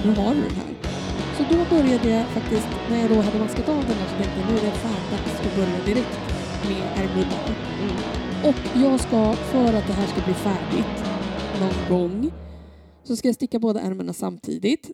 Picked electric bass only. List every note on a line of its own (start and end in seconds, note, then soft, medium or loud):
0.00 0.12 B1 medium
0.16 0.29 B1 medium
0.33 0.46 B1 loud
0.84 0.98 F#1 loud
1.02 1.16 F#1 medium
1.17 1.32 C#2 medium
1.35 1.49 F#1 loud
1.53 1.67 C#2 medium
1.69 1.83 F#2 medium
1.86 2.00 F#1 loud
2.03 2.17 G#1 medium
2.20 2.34 G#1 loud
2.36 2.51 G#1 medium
2.54 2.68 D#2 loud
2.72 2.86 B1 loud
2.88 3.03 F#2 medium
3.04 3.19 B2 loud
3.22 3.36 B1 medium
3.38 3.53 B2 loud
3.57 3.71 F#1 loud
3.73 3.87 F#1 loud
3.89 4.04 C#2 loud
4.08 4.22 F#1 loud
4.24 4.38 C#2 loud
4.42 4.56 F#2 loud
4.59 4.73 F#1 medium
4.75 4.90 G#1 medium
4.93 5.07 G#1 loud
5.11 5.24 G#1 medium
5.27 5.41 D#2 loud
5.43 5.57 B1 loud
5.61 5.75 F#2 medium
5.78 5.92 B2 loud
5.95 6.09 B1 loud
6.13 6.26 G#1 medium
6.29 6.43 F#1 loud
6.45 6.59 F#1 medium
6.61 6.76 C#2 medium
6.79 6.93 F#1 loud
6.97 7.10 C#2 medium
7.12 7.27 F#2 medium
7.30 7.44 F#1 loud
7.47 7.61 G#1 medium
7.63 7.77 G#1 loud
7.79 7.94 G#1 medium
7.96 8.11 A#1 medium
8.15 8.29 B1 medium
8.30 8.45 F#2 loud
8.47 8.61 B2 loud
8.64 8.79 B1 loud
8.82 8.96 B2 medium
8.99 9.13 F#1 loud
9.15 9.29 F#1 medium
9.32 9.47 C#2 loud
9.50 9.64 F#1 loud
9.68 9.81 C#2 loud
9.83 9.98 F#2 loud
10.01 10.15 G1 loud
10.19 10.32 G#1 medium
10.35 10.49 G#1 loud
10.52 10.66 G#1 loud
10.68 10.83 D#2 medium
10.85 10.99 B1 medium
11.01 11.16 F#2 loud
11.19 11.33 B1 loud
11.36 11.50 C#2 loud
11.52 11.67 C#3 medium
11.69 11.85 F#1 loud